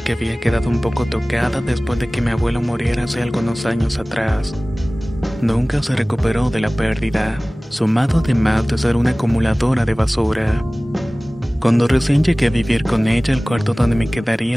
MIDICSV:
0, 0, Header, 1, 6, 480
1, 0, Start_track
1, 0, Tempo, 952381
1, 238, Time_signature, 4, 2, 24, 8
1, 7178, End_track
2, 0, Start_track
2, 0, Title_t, "Lead electric guitar"
2, 0, Program_c, 0, 29
2, 0, Note_on_c, 0, 68, 88
2, 248, Note_on_c, 0, 65, 93
2, 256, Note_off_c, 0, 68, 0
2, 483, Note_off_c, 0, 65, 0
2, 489, Note_on_c, 0, 65, 83
2, 1904, Note_off_c, 0, 65, 0
2, 7178, End_track
3, 0, Start_track
3, 0, Title_t, "Clean electric guitar"
3, 0, Program_c, 1, 27
3, 6236, Note_on_c, 1, 56, 87
3, 6237, Note_on_c, 1, 60, 75
3, 6240, Note_on_c, 1, 67, 83
3, 6362, Note_off_c, 1, 56, 0
3, 6363, Note_off_c, 1, 60, 0
3, 6364, Note_off_c, 1, 67, 0
3, 6716, Note_on_c, 1, 56, 88
3, 6719, Note_on_c, 1, 60, 73
3, 6720, Note_on_c, 1, 63, 74
3, 6843, Note_off_c, 1, 56, 0
3, 6844, Note_off_c, 1, 60, 0
3, 6844, Note_off_c, 1, 63, 0
3, 7178, End_track
4, 0, Start_track
4, 0, Title_t, "Tine electric piano"
4, 0, Program_c, 2, 4
4, 231, Note_on_c, 2, 49, 91
4, 236, Note_on_c, 2, 56, 85
4, 240, Note_on_c, 2, 58, 88
4, 246, Note_on_c, 2, 65, 106
4, 1407, Note_off_c, 2, 49, 0
4, 1410, Note_off_c, 2, 56, 0
4, 1412, Note_off_c, 2, 58, 0
4, 1414, Note_off_c, 2, 65, 0
4, 1431, Note_on_c, 2, 49, 78
4, 1436, Note_on_c, 2, 56, 75
4, 1442, Note_on_c, 2, 58, 70
4, 1446, Note_on_c, 2, 65, 89
4, 2127, Note_off_c, 2, 49, 0
4, 2130, Note_off_c, 2, 56, 0
4, 2132, Note_off_c, 2, 58, 0
4, 2134, Note_off_c, 2, 65, 0
4, 2150, Note_on_c, 2, 51, 78
4, 2155, Note_on_c, 2, 56, 72
4, 2159, Note_on_c, 2, 60, 74
4, 2164, Note_on_c, 2, 67, 87
4, 3086, Note_off_c, 2, 51, 0
4, 3089, Note_off_c, 2, 56, 0
4, 3091, Note_off_c, 2, 60, 0
4, 3094, Note_off_c, 2, 67, 0
4, 3108, Note_on_c, 2, 51, 73
4, 3113, Note_on_c, 2, 56, 69
4, 3118, Note_on_c, 2, 60, 70
4, 3123, Note_on_c, 2, 67, 85
4, 3819, Note_off_c, 2, 51, 0
4, 3822, Note_off_c, 2, 56, 0
4, 3824, Note_off_c, 2, 60, 0
4, 3827, Note_off_c, 2, 67, 0
4, 4066, Note_on_c, 2, 49, 98
4, 4072, Note_on_c, 2, 56, 85
4, 4076, Note_on_c, 2, 58, 85
4, 4081, Note_on_c, 2, 65, 101
4, 5245, Note_off_c, 2, 49, 0
4, 5248, Note_off_c, 2, 56, 0
4, 5249, Note_off_c, 2, 58, 0
4, 5252, Note_off_c, 2, 65, 0
4, 5266, Note_on_c, 2, 49, 84
4, 5271, Note_on_c, 2, 56, 76
4, 5277, Note_on_c, 2, 58, 75
4, 5283, Note_on_c, 2, 65, 97
4, 5847, Note_off_c, 2, 49, 0
4, 5850, Note_off_c, 2, 56, 0
4, 5852, Note_off_c, 2, 58, 0
4, 5856, Note_off_c, 2, 65, 0
4, 5880, Note_on_c, 2, 49, 73
4, 5882, Note_on_c, 2, 56, 66
4, 5885, Note_on_c, 2, 58, 69
4, 5888, Note_on_c, 2, 68, 82
4, 5969, Note_off_c, 2, 49, 0
4, 5970, Note_off_c, 2, 56, 0
4, 5971, Note_off_c, 2, 58, 0
4, 5973, Note_off_c, 2, 68, 0
4, 5988, Note_on_c, 2, 51, 79
4, 5994, Note_on_c, 2, 56, 69
4, 6000, Note_on_c, 2, 60, 71
4, 6003, Note_on_c, 2, 67, 85
4, 6926, Note_off_c, 2, 51, 0
4, 6928, Note_off_c, 2, 56, 0
4, 6932, Note_off_c, 2, 60, 0
4, 6933, Note_off_c, 2, 67, 0
4, 6949, Note_on_c, 2, 51, 78
4, 6953, Note_on_c, 2, 56, 69
4, 6957, Note_on_c, 2, 60, 70
4, 6964, Note_on_c, 2, 67, 85
4, 7178, Note_off_c, 2, 51, 0
4, 7178, Note_off_c, 2, 56, 0
4, 7178, Note_off_c, 2, 60, 0
4, 7178, Note_off_c, 2, 67, 0
4, 7178, End_track
5, 0, Start_track
5, 0, Title_t, "FM bass"
5, 0, Program_c, 3, 39
5, 237, Note_on_c, 3, 37, 98
5, 323, Note_off_c, 3, 37, 0
5, 363, Note_on_c, 3, 37, 86
5, 779, Note_off_c, 3, 37, 0
5, 842, Note_on_c, 3, 37, 86
5, 1002, Note_off_c, 3, 37, 0
5, 1083, Note_on_c, 3, 32, 99
5, 1161, Note_off_c, 3, 32, 0
5, 1916, Note_on_c, 3, 37, 94
5, 2002, Note_off_c, 3, 37, 0
5, 2156, Note_on_c, 3, 32, 99
5, 2242, Note_off_c, 3, 32, 0
5, 2283, Note_on_c, 3, 32, 87
5, 2699, Note_off_c, 3, 32, 0
5, 2762, Note_on_c, 3, 32, 85
5, 2922, Note_off_c, 3, 32, 0
5, 3001, Note_on_c, 3, 44, 104
5, 3080, Note_off_c, 3, 44, 0
5, 3118, Note_on_c, 3, 32, 106
5, 3284, Note_off_c, 3, 32, 0
5, 3355, Note_on_c, 3, 32, 89
5, 3778, Note_off_c, 3, 32, 0
5, 4076, Note_on_c, 3, 37, 101
5, 4162, Note_off_c, 3, 37, 0
5, 4202, Note_on_c, 3, 37, 90
5, 4618, Note_off_c, 3, 37, 0
5, 4683, Note_on_c, 3, 37, 87
5, 4842, Note_off_c, 3, 37, 0
5, 4921, Note_on_c, 3, 32, 102
5, 5000, Note_off_c, 3, 32, 0
5, 5757, Note_on_c, 3, 37, 90
5, 5843, Note_off_c, 3, 37, 0
5, 5997, Note_on_c, 3, 32, 99
5, 6082, Note_off_c, 3, 32, 0
5, 6124, Note_on_c, 3, 32, 88
5, 6539, Note_off_c, 3, 32, 0
5, 6602, Note_on_c, 3, 32, 87
5, 6762, Note_off_c, 3, 32, 0
5, 6844, Note_on_c, 3, 44, 99
5, 6921, Note_off_c, 3, 44, 0
5, 6958, Note_on_c, 3, 32, 113
5, 7124, Note_off_c, 3, 32, 0
5, 7178, End_track
6, 0, Start_track
6, 0, Title_t, "Drums"
6, 122, Note_on_c, 9, 42, 48
6, 173, Note_off_c, 9, 42, 0
6, 238, Note_on_c, 9, 36, 122
6, 240, Note_on_c, 9, 42, 75
6, 288, Note_off_c, 9, 36, 0
6, 290, Note_off_c, 9, 42, 0
6, 369, Note_on_c, 9, 42, 62
6, 420, Note_off_c, 9, 42, 0
6, 481, Note_on_c, 9, 42, 99
6, 531, Note_off_c, 9, 42, 0
6, 612, Note_on_c, 9, 42, 52
6, 662, Note_off_c, 9, 42, 0
6, 718, Note_on_c, 9, 38, 104
6, 720, Note_on_c, 9, 42, 76
6, 768, Note_off_c, 9, 38, 0
6, 771, Note_off_c, 9, 42, 0
6, 847, Note_on_c, 9, 42, 57
6, 898, Note_off_c, 9, 42, 0
6, 957, Note_on_c, 9, 36, 65
6, 961, Note_on_c, 9, 42, 102
6, 1008, Note_off_c, 9, 36, 0
6, 1011, Note_off_c, 9, 42, 0
6, 1086, Note_on_c, 9, 42, 52
6, 1136, Note_off_c, 9, 42, 0
6, 1198, Note_on_c, 9, 36, 123
6, 1200, Note_on_c, 9, 42, 81
6, 1248, Note_off_c, 9, 36, 0
6, 1250, Note_off_c, 9, 42, 0
6, 1326, Note_on_c, 9, 42, 55
6, 1376, Note_off_c, 9, 42, 0
6, 1438, Note_on_c, 9, 36, 106
6, 1443, Note_on_c, 9, 42, 100
6, 1488, Note_off_c, 9, 36, 0
6, 1493, Note_off_c, 9, 42, 0
6, 1568, Note_on_c, 9, 42, 59
6, 1618, Note_off_c, 9, 42, 0
6, 1681, Note_on_c, 9, 42, 76
6, 1683, Note_on_c, 9, 38, 106
6, 1731, Note_off_c, 9, 42, 0
6, 1733, Note_off_c, 9, 38, 0
6, 1805, Note_on_c, 9, 42, 57
6, 1856, Note_off_c, 9, 42, 0
6, 1915, Note_on_c, 9, 42, 88
6, 1917, Note_on_c, 9, 36, 65
6, 1965, Note_off_c, 9, 42, 0
6, 1968, Note_off_c, 9, 36, 0
6, 2043, Note_on_c, 9, 42, 57
6, 2093, Note_off_c, 9, 42, 0
6, 2157, Note_on_c, 9, 36, 125
6, 2160, Note_on_c, 9, 42, 80
6, 2208, Note_off_c, 9, 36, 0
6, 2210, Note_off_c, 9, 42, 0
6, 2282, Note_on_c, 9, 42, 54
6, 2332, Note_off_c, 9, 42, 0
6, 2403, Note_on_c, 9, 42, 93
6, 2454, Note_off_c, 9, 42, 0
6, 2523, Note_on_c, 9, 42, 57
6, 2574, Note_off_c, 9, 42, 0
6, 2636, Note_on_c, 9, 38, 115
6, 2641, Note_on_c, 9, 42, 77
6, 2687, Note_off_c, 9, 38, 0
6, 2691, Note_off_c, 9, 42, 0
6, 2763, Note_on_c, 9, 42, 60
6, 2813, Note_off_c, 9, 42, 0
6, 2878, Note_on_c, 9, 42, 92
6, 2928, Note_off_c, 9, 42, 0
6, 3005, Note_on_c, 9, 42, 50
6, 3055, Note_off_c, 9, 42, 0
6, 3117, Note_on_c, 9, 36, 125
6, 3123, Note_on_c, 9, 42, 79
6, 3167, Note_off_c, 9, 36, 0
6, 3173, Note_off_c, 9, 42, 0
6, 3247, Note_on_c, 9, 42, 51
6, 3298, Note_off_c, 9, 42, 0
6, 3361, Note_on_c, 9, 42, 97
6, 3411, Note_off_c, 9, 42, 0
6, 3486, Note_on_c, 9, 42, 50
6, 3536, Note_off_c, 9, 42, 0
6, 3596, Note_on_c, 9, 42, 72
6, 3601, Note_on_c, 9, 38, 111
6, 3646, Note_off_c, 9, 42, 0
6, 3651, Note_off_c, 9, 38, 0
6, 3725, Note_on_c, 9, 38, 34
6, 3727, Note_on_c, 9, 42, 52
6, 3775, Note_off_c, 9, 38, 0
6, 3777, Note_off_c, 9, 42, 0
6, 3840, Note_on_c, 9, 42, 88
6, 3891, Note_off_c, 9, 42, 0
6, 3965, Note_on_c, 9, 42, 53
6, 4015, Note_off_c, 9, 42, 0
6, 4077, Note_on_c, 9, 36, 120
6, 4079, Note_on_c, 9, 42, 75
6, 4127, Note_off_c, 9, 36, 0
6, 4129, Note_off_c, 9, 42, 0
6, 4204, Note_on_c, 9, 42, 55
6, 4255, Note_off_c, 9, 42, 0
6, 4319, Note_on_c, 9, 42, 101
6, 4369, Note_off_c, 9, 42, 0
6, 4443, Note_on_c, 9, 42, 57
6, 4494, Note_off_c, 9, 42, 0
6, 4558, Note_on_c, 9, 42, 65
6, 4560, Note_on_c, 9, 38, 127
6, 4609, Note_off_c, 9, 42, 0
6, 4611, Note_off_c, 9, 38, 0
6, 4682, Note_on_c, 9, 42, 53
6, 4733, Note_off_c, 9, 42, 0
6, 4797, Note_on_c, 9, 36, 66
6, 4805, Note_on_c, 9, 42, 94
6, 4847, Note_off_c, 9, 36, 0
6, 4855, Note_off_c, 9, 42, 0
6, 4925, Note_on_c, 9, 42, 52
6, 4976, Note_off_c, 9, 42, 0
6, 5037, Note_on_c, 9, 36, 126
6, 5039, Note_on_c, 9, 42, 74
6, 5087, Note_off_c, 9, 36, 0
6, 5089, Note_off_c, 9, 42, 0
6, 5162, Note_on_c, 9, 42, 51
6, 5212, Note_off_c, 9, 42, 0
6, 5276, Note_on_c, 9, 36, 110
6, 5279, Note_on_c, 9, 42, 85
6, 5327, Note_off_c, 9, 36, 0
6, 5329, Note_off_c, 9, 42, 0
6, 5405, Note_on_c, 9, 42, 50
6, 5455, Note_off_c, 9, 42, 0
6, 5517, Note_on_c, 9, 38, 113
6, 5521, Note_on_c, 9, 42, 72
6, 5567, Note_off_c, 9, 38, 0
6, 5571, Note_off_c, 9, 42, 0
6, 5647, Note_on_c, 9, 42, 58
6, 5697, Note_off_c, 9, 42, 0
6, 5756, Note_on_c, 9, 42, 86
6, 5757, Note_on_c, 9, 36, 63
6, 5807, Note_off_c, 9, 36, 0
6, 5807, Note_off_c, 9, 42, 0
6, 5885, Note_on_c, 9, 42, 50
6, 5935, Note_off_c, 9, 42, 0
6, 5997, Note_on_c, 9, 36, 118
6, 6002, Note_on_c, 9, 42, 65
6, 6047, Note_off_c, 9, 36, 0
6, 6052, Note_off_c, 9, 42, 0
6, 6119, Note_on_c, 9, 42, 49
6, 6170, Note_off_c, 9, 42, 0
6, 6240, Note_on_c, 9, 42, 93
6, 6290, Note_off_c, 9, 42, 0
6, 6365, Note_on_c, 9, 42, 57
6, 6416, Note_off_c, 9, 42, 0
6, 6478, Note_on_c, 9, 38, 111
6, 6481, Note_on_c, 9, 42, 73
6, 6528, Note_off_c, 9, 38, 0
6, 6532, Note_off_c, 9, 42, 0
6, 6603, Note_on_c, 9, 42, 53
6, 6653, Note_off_c, 9, 42, 0
6, 6719, Note_on_c, 9, 42, 85
6, 6769, Note_off_c, 9, 42, 0
6, 6846, Note_on_c, 9, 42, 53
6, 6896, Note_off_c, 9, 42, 0
6, 6957, Note_on_c, 9, 36, 115
6, 6960, Note_on_c, 9, 42, 81
6, 7008, Note_off_c, 9, 36, 0
6, 7010, Note_off_c, 9, 42, 0
6, 7083, Note_on_c, 9, 42, 46
6, 7133, Note_off_c, 9, 42, 0
6, 7178, End_track
0, 0, End_of_file